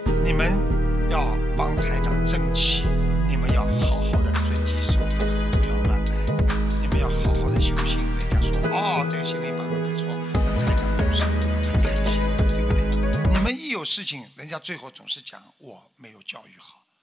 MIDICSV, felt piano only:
0, 0, Header, 1, 2, 480
1, 0, Start_track
1, 0, Key_signature, 5, "minor"
1, 0, Tempo, 428571
1, 68, Time_signature, 4, 2, 24, 8
1, 15098, End_track
2, 0, Start_track
2, 0, Title_t, "Felt piano"
2, 0, Program_c, 0, 0
2, 0, Control_c, 0, 64, 127
2, 61, Note_on_c, 0, 51, 125
2, 69, Note_on_c, 0, 63, 114
2, 76, Note_on_c, 0, 67, 117
2, 83, Control_c, 0, 64, 0
2, 83, Note_on_c, 0, 70, 127
2, 262, Control_c, 0, 64, 127
2, 319, Note_off_c, 0, 51, 0
2, 322, Note_off_c, 0, 63, 0
2, 326, Note_off_c, 0, 67, 0
2, 329, Note_off_c, 0, 70, 0
2, 425, Note_on_c, 0, 51, 88
2, 432, Note_on_c, 0, 63, 83
2, 439, Note_on_c, 0, 67, 85
2, 446, Note_on_c, 0, 70, 97
2, 682, Note_off_c, 0, 51, 0
2, 686, Note_off_c, 0, 63, 0
2, 689, Note_off_c, 0, 67, 0
2, 693, Note_off_c, 0, 70, 0
2, 777, Note_on_c, 0, 51, 93
2, 785, Note_on_c, 0, 63, 79
2, 791, Note_on_c, 0, 67, 88
2, 799, Note_on_c, 0, 70, 104
2, 1460, Note_off_c, 0, 51, 0
2, 1463, Note_off_c, 0, 63, 0
2, 1467, Note_off_c, 0, 67, 0
2, 1471, Note_off_c, 0, 70, 0
2, 1736, Note_on_c, 0, 51, 81
2, 1743, Note_on_c, 0, 63, 73
2, 1750, Note_on_c, 0, 67, 86
2, 1758, Note_on_c, 0, 70, 91
2, 1915, Note_off_c, 0, 51, 0
2, 1919, Note_off_c, 0, 63, 0
2, 1922, Note_off_c, 0, 67, 0
2, 1926, Note_off_c, 0, 70, 0
2, 1979, Note_on_c, 0, 52, 110
2, 1986, Note_on_c, 0, 64, 118
2, 1993, Note_on_c, 0, 68, 112
2, 2000, Note_on_c, 0, 71, 122
2, 2005, Control_c, 0, 64, 0
2, 2193, Control_c, 0, 64, 127
2, 2237, Note_off_c, 0, 52, 0
2, 2241, Note_off_c, 0, 64, 0
2, 2244, Note_off_c, 0, 68, 0
2, 2248, Note_off_c, 0, 71, 0
2, 2346, Note_on_c, 0, 52, 89
2, 2353, Note_on_c, 0, 64, 86
2, 2360, Note_on_c, 0, 68, 83
2, 2368, Note_on_c, 0, 71, 101
2, 2934, Note_off_c, 0, 52, 0
2, 2938, Note_off_c, 0, 64, 0
2, 2941, Note_off_c, 0, 68, 0
2, 2945, Note_off_c, 0, 71, 0
2, 3177, Note_on_c, 0, 52, 86
2, 3184, Note_on_c, 0, 64, 75
2, 3192, Note_on_c, 0, 68, 73
2, 3198, Note_on_c, 0, 71, 88
2, 3690, Note_off_c, 0, 52, 0
2, 3694, Note_off_c, 0, 64, 0
2, 3697, Note_off_c, 0, 68, 0
2, 3701, Note_off_c, 0, 71, 0
2, 3897, Note_on_c, 0, 56, 103
2, 3904, Note_on_c, 0, 68, 92
2, 3911, Note_on_c, 0, 71, 94
2, 3918, Note_on_c, 0, 75, 105
2, 3921, Control_c, 0, 64, 0
2, 4140, Control_c, 0, 64, 127
2, 4156, Note_off_c, 0, 56, 0
2, 4160, Note_off_c, 0, 68, 0
2, 4163, Note_off_c, 0, 71, 0
2, 4167, Note_off_c, 0, 75, 0
2, 4261, Note_on_c, 0, 56, 96
2, 4269, Note_on_c, 0, 68, 84
2, 4276, Note_on_c, 0, 71, 76
2, 4283, Note_on_c, 0, 75, 101
2, 4521, Note_off_c, 0, 56, 0
2, 4524, Note_off_c, 0, 68, 0
2, 4528, Note_off_c, 0, 71, 0
2, 4531, Note_off_c, 0, 75, 0
2, 4617, Note_on_c, 0, 56, 88
2, 4624, Note_on_c, 0, 68, 85
2, 4631, Note_on_c, 0, 71, 92
2, 4638, Note_on_c, 0, 75, 109
2, 5300, Note_off_c, 0, 56, 0
2, 5303, Note_off_c, 0, 68, 0
2, 5307, Note_off_c, 0, 71, 0
2, 5310, Note_off_c, 0, 75, 0
2, 5577, Note_on_c, 0, 56, 90
2, 5584, Note_on_c, 0, 68, 75
2, 5591, Note_on_c, 0, 71, 78
2, 5598, Note_on_c, 0, 75, 85
2, 5755, Note_off_c, 0, 56, 0
2, 5759, Note_off_c, 0, 68, 0
2, 5763, Note_off_c, 0, 71, 0
2, 5766, Note_off_c, 0, 75, 0
2, 5815, Note_on_c, 0, 56, 111
2, 5822, Note_on_c, 0, 68, 112
2, 5829, Note_on_c, 0, 71, 103
2, 5837, Note_on_c, 0, 75, 127
2, 6075, Note_off_c, 0, 56, 0
2, 6079, Note_off_c, 0, 68, 0
2, 6083, Note_off_c, 0, 71, 0
2, 6086, Note_off_c, 0, 75, 0
2, 6185, Note_on_c, 0, 56, 92
2, 6192, Note_on_c, 0, 68, 87
2, 6199, Note_on_c, 0, 71, 89
2, 6206, Note_on_c, 0, 75, 90
2, 6774, Note_off_c, 0, 56, 0
2, 6777, Note_off_c, 0, 68, 0
2, 6781, Note_off_c, 0, 71, 0
2, 6784, Note_off_c, 0, 75, 0
2, 7016, Note_on_c, 0, 56, 81
2, 7024, Note_on_c, 0, 68, 78
2, 7030, Note_on_c, 0, 71, 80
2, 7038, Note_on_c, 0, 75, 97
2, 7530, Note_off_c, 0, 56, 0
2, 7533, Note_off_c, 0, 68, 0
2, 7537, Note_off_c, 0, 71, 0
2, 7540, Note_off_c, 0, 75, 0
2, 7741, Note_on_c, 0, 51, 127
2, 7748, Note_on_c, 0, 63, 114
2, 7755, Note_on_c, 0, 67, 116
2, 7763, Note_on_c, 0, 70, 127
2, 7764, Control_c, 0, 64, 0
2, 7930, Control_c, 0, 64, 127
2, 7998, Note_off_c, 0, 51, 0
2, 8002, Note_off_c, 0, 63, 0
2, 8006, Note_off_c, 0, 67, 0
2, 8009, Note_off_c, 0, 70, 0
2, 8105, Note_on_c, 0, 51, 91
2, 8112, Note_on_c, 0, 63, 87
2, 8119, Note_on_c, 0, 67, 85
2, 8126, Note_on_c, 0, 70, 99
2, 8362, Note_off_c, 0, 51, 0
2, 8366, Note_off_c, 0, 63, 0
2, 8369, Note_off_c, 0, 67, 0
2, 8373, Note_off_c, 0, 70, 0
2, 8457, Note_on_c, 0, 51, 91
2, 8464, Note_on_c, 0, 63, 80
2, 8471, Note_on_c, 0, 67, 88
2, 8478, Note_on_c, 0, 70, 108
2, 9140, Note_off_c, 0, 51, 0
2, 9143, Note_off_c, 0, 63, 0
2, 9147, Note_off_c, 0, 67, 0
2, 9150, Note_off_c, 0, 70, 0
2, 9416, Note_on_c, 0, 51, 82
2, 9423, Note_on_c, 0, 63, 73
2, 9430, Note_on_c, 0, 67, 81
2, 9437, Note_on_c, 0, 70, 90
2, 9595, Note_off_c, 0, 51, 0
2, 9599, Note_off_c, 0, 63, 0
2, 9602, Note_off_c, 0, 67, 0
2, 9606, Note_off_c, 0, 70, 0
2, 9658, Note_on_c, 0, 52, 112
2, 9665, Note_on_c, 0, 64, 118
2, 9672, Note_on_c, 0, 68, 108
2, 9679, Note_on_c, 0, 71, 123
2, 9685, Control_c, 0, 64, 0
2, 9844, Control_c, 0, 64, 127
2, 9917, Note_off_c, 0, 52, 0
2, 9920, Note_off_c, 0, 64, 0
2, 9924, Note_off_c, 0, 68, 0
2, 9928, Note_off_c, 0, 71, 0
2, 10026, Note_on_c, 0, 52, 94
2, 10033, Note_on_c, 0, 64, 85
2, 10040, Note_on_c, 0, 68, 84
2, 10047, Note_on_c, 0, 71, 100
2, 10614, Note_off_c, 0, 52, 0
2, 10617, Note_off_c, 0, 64, 0
2, 10621, Note_off_c, 0, 68, 0
2, 10625, Note_off_c, 0, 71, 0
2, 10857, Note_on_c, 0, 52, 83
2, 10864, Note_on_c, 0, 64, 75
2, 10871, Note_on_c, 0, 68, 75
2, 10878, Note_on_c, 0, 71, 88
2, 11370, Note_off_c, 0, 52, 0
2, 11373, Note_off_c, 0, 64, 0
2, 11377, Note_off_c, 0, 68, 0
2, 11381, Note_off_c, 0, 71, 0
2, 11577, Note_on_c, 0, 56, 105
2, 11584, Note_on_c, 0, 68, 94
2, 11591, Note_on_c, 0, 71, 95
2, 11598, Note_on_c, 0, 75, 108
2, 11605, Control_c, 0, 64, 0
2, 11799, Control_c, 0, 64, 127
2, 11836, Note_off_c, 0, 56, 0
2, 11840, Note_off_c, 0, 68, 0
2, 11843, Note_off_c, 0, 71, 0
2, 11847, Note_off_c, 0, 75, 0
2, 11942, Note_on_c, 0, 56, 92
2, 11950, Note_on_c, 0, 68, 88
2, 11957, Note_on_c, 0, 71, 76
2, 11964, Note_on_c, 0, 75, 105
2, 12201, Note_off_c, 0, 56, 0
2, 12205, Note_off_c, 0, 68, 0
2, 12208, Note_off_c, 0, 71, 0
2, 12212, Note_off_c, 0, 75, 0
2, 12298, Note_on_c, 0, 56, 93
2, 12304, Note_on_c, 0, 68, 88
2, 12312, Note_on_c, 0, 71, 91
2, 12319, Note_on_c, 0, 75, 114
2, 12980, Note_off_c, 0, 56, 0
2, 12983, Note_off_c, 0, 68, 0
2, 12987, Note_off_c, 0, 71, 0
2, 12991, Note_off_c, 0, 75, 0
2, 13258, Note_on_c, 0, 56, 94
2, 13265, Note_on_c, 0, 68, 79
2, 13272, Note_on_c, 0, 71, 78
2, 13279, Note_on_c, 0, 75, 85
2, 13436, Note_off_c, 0, 56, 0
2, 13440, Note_off_c, 0, 68, 0
2, 13443, Note_off_c, 0, 71, 0
2, 13447, Note_off_c, 0, 75, 0
2, 13496, Note_on_c, 0, 56, 115
2, 13503, Note_on_c, 0, 68, 111
2, 13510, Note_on_c, 0, 71, 103
2, 13518, Note_on_c, 0, 75, 127
2, 13756, Note_off_c, 0, 56, 0
2, 13760, Note_off_c, 0, 68, 0
2, 13763, Note_off_c, 0, 71, 0
2, 13767, Note_off_c, 0, 75, 0
2, 13865, Note_on_c, 0, 56, 94
2, 13872, Note_on_c, 0, 68, 89
2, 13880, Note_on_c, 0, 71, 93
2, 13887, Note_on_c, 0, 75, 95
2, 14454, Note_off_c, 0, 56, 0
2, 14457, Note_off_c, 0, 68, 0
2, 14461, Note_off_c, 0, 71, 0
2, 14464, Note_off_c, 0, 75, 0
2, 14696, Note_on_c, 0, 56, 86
2, 14703, Note_on_c, 0, 68, 81
2, 14711, Note_on_c, 0, 71, 86
2, 14718, Note_on_c, 0, 75, 97
2, 15098, Note_off_c, 0, 56, 0
2, 15098, Note_off_c, 0, 68, 0
2, 15098, Note_off_c, 0, 71, 0
2, 15098, Note_off_c, 0, 75, 0
2, 15098, End_track
0, 0, End_of_file